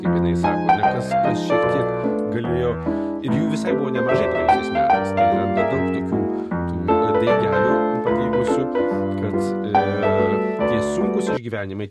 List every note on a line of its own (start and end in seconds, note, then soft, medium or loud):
0.05 0.39 F2 medium
0.05 0.38 F3 medium
0.43 0.71 F3 medium
0.43 0.71 G#3 medium
0.43 0.71 D#4 medium
0.43 0.71 G#5 loud
0.69 0.74 G5 loud
0.83 1.18 C2 medium
0.83 1.60 C5 medium
0.83 1.23 D#5 medium
0.83 0.89 G5 medium
1.11 1.24 F5 medium
1.23 1.51 F3 medium
1.23 1.51 G#3 soft
1.23 1.51 D#4 medium
1.23 1.30 D#5 medium
1.50 2.27 F4 medium
1.50 2.27 A4 medium
1.50 2.00 D5 medium
1.63 1.98 B1 medium
2.03 2.32 A3 soft
2.03 2.32 B3 soft
2.03 2.32 D4 medium
2.44 2.80 E2 medium
2.86 3.15 G#3 soft
2.86 3.15 D4 soft
2.86 3.15 E4 medium
3.28 3.64 A1 medium
3.28 3.64 A2 medium
3.67 3.98 A3 medium
3.67 3.99 C4 soft
3.67 3.99 G4 medium
3.67 3.73 B4 medium
3.95 4.10 C5 medium
4.09 4.46 E1 medium
4.09 4.51 G4 medium
4.09 4.89 C5 medium
4.09 4.33 E5 medium
4.35 4.51 E5 medium
4.49 4.80 A3 soft
4.49 4.80 C4 soft
4.49 4.80 G4 medium
4.49 4.75 G5 loud
4.75 4.91 F5 medium
4.90 5.27 G2 medium
4.90 5.19 A#4 medium
4.90 5.18 D5 medium
4.90 4.96 G5 medium
5.17 5.59 A#4 medium
5.17 5.69 D5 medium
5.17 5.59 F5 loud
5.32 5.60 G3 medium
5.32 5.60 A#3 soft
5.32 5.60 F4 medium
5.57 6.34 G#4 medium
5.57 6.35 A#4 medium
5.57 5.95 E5 medium
5.72 6.07 F#2 medium
6.12 6.39 G#3 medium
6.12 6.39 A#3 soft
6.12 6.39 E4 soft
6.12 6.39 F#4 medium
6.51 6.85 F2 medium
6.88 7.16 A3 medium
6.88 7.17 D4 medium
6.88 7.17 F4 medium
6.88 7.16 A4 medium
7.14 7.29 B4 medium
7.27 7.63 C2 medium
7.27 7.54 A4 medium
7.27 7.33 D5 loud
7.53 8.05 A4 medium
7.53 7.91 C5 loud
7.68 7.96 A3 medium
7.68 7.96 D4 medium
7.68 7.97 F4 medium
8.07 8.43 D2 medium
8.07 8.48 F4 medium
8.07 8.31 B4 medium
8.33 8.47 B4 medium
8.48 8.78 C4 medium
8.48 8.77 D4 medium
8.48 8.77 F4 medium
8.48 8.54 A4 medium
8.75 9.59 D4 medium
8.75 9.32 F4 medium
8.75 9.57 B4 medium
8.91 9.28 G2 medium
9.33 9.63 G3 medium
9.33 9.63 B3 soft
9.33 9.64 F4 medium
9.75 10.12 G2 medium
9.75 10.12 B3 medium
9.75 10.03 B4 medium
9.75 10.56 D5 medium
9.75 10.01 G5 medium
10.03 10.83 A4 medium
10.03 10.60 B4 medium
10.03 10.61 E5 medium
10.18 10.47 G3 soft
10.18 10.47 A3 soft
10.18 10.47 B3 soft
10.18 10.47 F#4 soft
10.59 10.95 D2 medium
10.59 11.00 F#4 medium
10.59 11.37 B4 medium
10.59 11.29 D5 medium
11.00 11.29 G3 soft
11.00 11.28 A3 soft
11.00 11.29 B3 soft
11.00 11.29 F#4 medium
11.27 11.37 D#4 medium
11.27 11.37 A4 medium
11.27 11.37 C5 medium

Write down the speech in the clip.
kaip jinai sako, ne kas, kas šiek tiek galėjo, ir jų visai buvo nemažai praėjusiais metais, jinai randa daug tokių tų daigelių padeigusių, kad e, tie sunkus išgyvenimai,